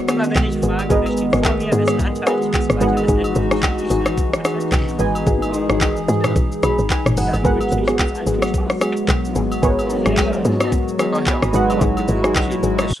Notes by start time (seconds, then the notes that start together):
Already playing: D#3 G#3 B3 F#4 G#4 A#4 B4 F#5
0.08 B3 F#4 G#4, cross-stick, high agogo, shaker
0.24 shaker
0.36 B1, kick, clap, high agogo, low woodblock, shaker
0.52 shaker
0.63 G#1 B3 F#4 G#4, shaker
0.79 high agogo, shaker
0.89 G#1 G#3 B3 F#4 G#4 A#4 B4 D#5, kick, shaker
1.06 high agogo, shaker
1.17 shaker
1.33 G#1 B3 F#4 G#4, cross-stick, shaker
1.45 kick, clap, high agogo, low woodblock, shaker
1.60 shaker
1.72 G#2 B3 F#4 G#4, shaker
1.87 cross-stick, high agogo, shaker
1.99 kick, shaker
2.15 shaker
2.26 G#3 B3 F#4 G#4 A#4 B4 F#5, cross-stick, high agogo, shaker
2.42 shaker
2.54 kick, clap, high agogo, low woodblock, shaker
2.70 G#1, cross-stick, shaker
2.80 G#1 E3 G#3 D#4 F#4 G#4 B4 D#5 F#5, shaker
2.87 G#4
2.97 high agogo, shaker
3.08 G#1 D#4 F#4 G#4, kick, shaker
3.24 high agogo, shaker
3.35 G#1, shaker
3.51 D#4 F#4 G#4, cross-stick, shaker
3.63 kick, clap, high agogo, low woodblock, shaker
3.78 shaker
3.90 G#1 D#4 F#4 G#4, shaker
4.06 cross-stick, high agogo, shaker
4.18 kick, shaker
4.33 cross-stick, shaker
4.45 D#4 F#4 G#4, cross-stick, high agogo, shaker
4.60 shaker
4.72 B1, kick, clap, high agogo, low woodblock, shaker
4.88 shaker
4.98 G#1 G#3 D#4 F#4 G#4 B4 D#5 G#5, shaker
5.15 high agogo, shaker
5.26 G#1 D#4 F#4 G#4, kick, shaker
5.42 high agogo, shaker
5.54 shaker
5.70 G#1 D#4 F#4 G#4, cross-stick, shaker
5.81 kick, clap, high agogo, low woodblock, shaker
5.97 shaker
6.08 G#2 D#4 F#4 G#4, shaker
6.24 cross-stick, mid tom, high agogo, shaker
6.36 B1, kick, shaker
6.52 shaker
6.63 B1 D#4 F#4 G#4 B5, cross-stick, high agogo, shaker
6.79 G#1, shaker
6.90 G#5, kick, clap, high agogo, low woodblock, shaker
7.06 G#1, cross-stick, mid tom, shaker
7.17 F#1 D#4 F#4 G#4 F#5, open hi-hat, shaker
7.33 G#1, high agogo, shaker
7.44 G#1 F#3 G#3 B3 F#4 G#4 A#4 B4 F#5, kick, shaker
7.61 high agogo, shaker
7.72 G#1, shaker
7.88 B3 F#4 G#4, cross-stick, shaker
7.99 kick, clap, high agogo, low woodblock, shaker
8.15 shaker
8.26 G#1 B3 F#4 G#4, shaker
8.42 cross-stick, high agogo, shaker
8.54 kick, shaker
8.70 cross-stick, shaker
8.81 B3 F#4 G#4, cross-stick, high agogo, shaker
8.97 shaker
9.08 B1, kick, clap, high agogo, low woodblock, shaker
9.25 shaker
9.35 G#1 B3 F#4 G#4, shaker
9.52 high agogo, shaker
9.62 G#1 G#3 B3 F#4 G#4 A#4 B4 C#5, kick, shaker
9.79 high agogo, shaker
9.90 shaker
10.06 G#1 B3 F#4 G#4, cross-stick, shaker
10.17 kick, clap, high agogo, low woodblock, shaker
10.33 shaker
10.45 G#2 B3 F#4 G#4, shaker
10.60 cross-stick, high agogo, shaker
10.72 kick, shaker
10.88 shaker
10.99 B3 F#4 G#4, cross-stick, high agogo, shaker
11.15 G#5, shaker
11.27 G#5 B5, kick, clap, high agogo, low woodblock, shaker
11.42 G#1 B5 D#6, cross-stick, shaker
11.53 G#1 G#3 D#4 E4 F#4 G#4 B4 D#5 F#5, shaker
11.70 high agogo, shaker
11.81 G#1 D#4 F#4 G#4, kick, shaker
11.97 high agogo, shaker
12.08 G#1, shaker
12.24 D#4 F#4 G#4, cross-stick, shaker
12.36 kick, clap, high agogo, low woodblock, shaker
12.51 shaker
12.63 G#1 D#4 F#4 G#4, shaker
12.78 cross-stick, high agogo, shaker